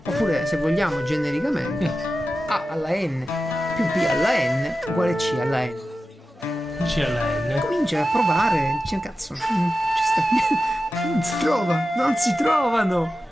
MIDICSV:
0, 0, Header, 1, 3, 480
1, 0, Start_track
1, 0, Tempo, 802139
1, 39, Time_signature, 4, 2, 24, 8
1, 2919, Tempo, 769231
1, 4359, Tempo, 749064
1, 6759, Tempo, 764331
1, 8213, End_track
2, 0, Start_track
2, 0, Title_t, "Shakuhachi"
2, 0, Program_c, 0, 77
2, 56, Note_on_c, 0, 74, 85
2, 496, Note_off_c, 0, 74, 0
2, 537, Note_on_c, 0, 71, 70
2, 1022, Note_on_c, 0, 74, 69
2, 1031, Note_off_c, 0, 71, 0
2, 1279, Note_off_c, 0, 74, 0
2, 1279, Note_on_c, 0, 75, 69
2, 1351, Note_off_c, 0, 75, 0
2, 1351, Note_on_c, 0, 74, 69
2, 1423, Note_off_c, 0, 74, 0
2, 1423, Note_on_c, 0, 75, 69
2, 1495, Note_off_c, 0, 75, 0
2, 1495, Note_on_c, 0, 74, 69
2, 1747, Note_off_c, 0, 74, 0
2, 1965, Note_on_c, 0, 76, 100
2, 2889, Note_on_c, 0, 71, 54
2, 2898, Note_off_c, 0, 76, 0
2, 2905, Note_on_c, 0, 69, 75
2, 2913, Note_off_c, 0, 71, 0
2, 3631, Note_off_c, 0, 69, 0
2, 3876, Note_on_c, 0, 74, 83
2, 4818, Note_off_c, 0, 74, 0
2, 4837, Note_on_c, 0, 81, 104
2, 5532, Note_off_c, 0, 81, 0
2, 5783, Note_on_c, 0, 81, 118
2, 6725, Note_off_c, 0, 81, 0
2, 6770, Note_on_c, 0, 77, 96
2, 8213, Note_off_c, 0, 77, 0
2, 8213, End_track
3, 0, Start_track
3, 0, Title_t, "Koto"
3, 0, Program_c, 1, 107
3, 32, Note_on_c, 1, 50, 47
3, 977, Note_off_c, 1, 50, 0
3, 984, Note_on_c, 1, 50, 46
3, 1112, Note_on_c, 1, 57, 31
3, 1222, Note_on_c, 1, 62, 34
3, 1356, Note_on_c, 1, 64, 34
3, 1486, Note_on_c, 1, 69, 35
3, 1963, Note_on_c, 1, 52, 48
3, 2094, Note_off_c, 1, 57, 0
3, 2099, Note_on_c, 1, 59, 38
3, 2205, Note_off_c, 1, 64, 0
3, 2207, Note_off_c, 1, 62, 0
3, 2212, Note_on_c, 1, 64, 35
3, 2328, Note_on_c, 1, 65, 40
3, 2447, Note_off_c, 1, 50, 0
3, 2450, Note_on_c, 1, 71, 40
3, 2452, Note_off_c, 1, 69, 0
3, 2914, Note_on_c, 1, 45, 51
3, 3043, Note_off_c, 1, 59, 0
3, 3161, Note_off_c, 1, 64, 0
3, 3279, Note_off_c, 1, 65, 0
3, 3394, Note_off_c, 1, 52, 0
3, 3400, Note_off_c, 1, 71, 0
3, 3877, Note_off_c, 1, 45, 0
3, 3884, Note_on_c, 1, 50, 53
3, 4123, Note_on_c, 1, 57, 37
3, 4370, Note_on_c, 1, 62, 49
3, 4607, Note_on_c, 1, 64, 47
3, 5087, Note_off_c, 1, 57, 0
3, 5327, Note_off_c, 1, 50, 0
3, 5330, Note_off_c, 1, 62, 0
3, 5564, Note_off_c, 1, 64, 0
3, 6752, Note_on_c, 1, 53, 60
3, 7002, Note_on_c, 1, 62, 44
3, 7242, Note_on_c, 1, 65, 41
3, 7480, Note_on_c, 1, 69, 38
3, 7721, Note_on_c, 1, 74, 44
3, 7958, Note_off_c, 1, 62, 0
3, 8195, Note_off_c, 1, 53, 0
3, 8202, Note_off_c, 1, 65, 0
3, 8213, Note_off_c, 1, 69, 0
3, 8213, Note_off_c, 1, 74, 0
3, 8213, End_track
0, 0, End_of_file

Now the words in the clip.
Oppure, se vogliamo genericamente, A alla N più B alla N uguale C alla N. C alla N. Comincia a provare, dice cazzo, mm, ci sta non si trova, non si trovano.